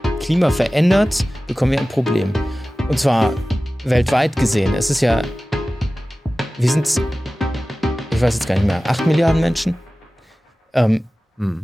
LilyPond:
<<
  \new Staff \with { instrumentName = "Synth pluck" } { \time 4/4 \key f \minor \tempo 4 = 104 <ees' f' aes'>16 r8 <ees' f' aes'>16 r8 <ees' f' aes'>16 r4. r16 <ees' f' aes'>16 r16 | <c' ees' g'>16 r8 <c' ees' g'>16 r8 <c' ees' g'>16 r4. r16 <c' ees' g'>16 r16 | <ees' f' aes'>16 r8 <ees' f' aes'>16 r8 <ees' f' aes'>16 r4. r16 <ees' f' aes'>16 r16 | <c' ees' g'>16 r8 <c' ees' g'>16 r8 <c' ees' g'>16 r4. r16 <c' ees' g'>16 r16 |
<ees' f' aes'>1 | }
  \new Staff \with { instrumentName = "808-style bass" } { \clef bass \time 4/4 \key f \minor f,,8. f,,8 r16 g,,16 r16 f,,8. aes,,16 r4 | c,8. c,8 r16 des,16 r16 c,8. ees,16 r4 | f,,8. f,,8 r16 g,,16 r16 f,,8. aes,,16 r4 | c,8. c,8 r16 des,16 r16 c,8. ees,16 r4 |
f,,1 | }
  \new DrumStaff \with { instrumentName = "Drums" } \drummode { \time 4/4 <hh bd>8 hh16 bd16 <hh sn>16 hh16 <hh ss sn>16 bd16 <hh bd>16 hh16 hh8 <hh ss sn>16 hh16 hh8 | <hh bd>8 hh16 bd16 <hh sn>16 hh16 hh16 bd16 <hh bd>16 hh16 hh16 bd16 <hh ss sn>16 hh16 <hh bd>16 sn16 | <hh bd>8 hh16 bd16 <hh sn>16 hh16 <hh ss sn>16 bd16 <hh bd>16 hh16 hh8 <hh ss sn>16 hh16 hh8 | <hh bd sn>16 <hh sn>16 <hh sn>16 sn16 <hh sn>16 <hh sn>16 <hh sn>16 sn16 <hh sn>16 <hh sn>16 <hh sn>16 sn16 <hh sn>16 <hh sn>16 <hh sn>16 sn16 |
<bd tomfh>4 r4 r4 r4 | }
>>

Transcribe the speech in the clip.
Klima verändert, bekommen wir ein Problem. Und zwar weltweit gesehen. Es ist ja, wir sind, ich weiß jetzt gar nicht mehr, acht Milliarden Menschen. Ähm, hm.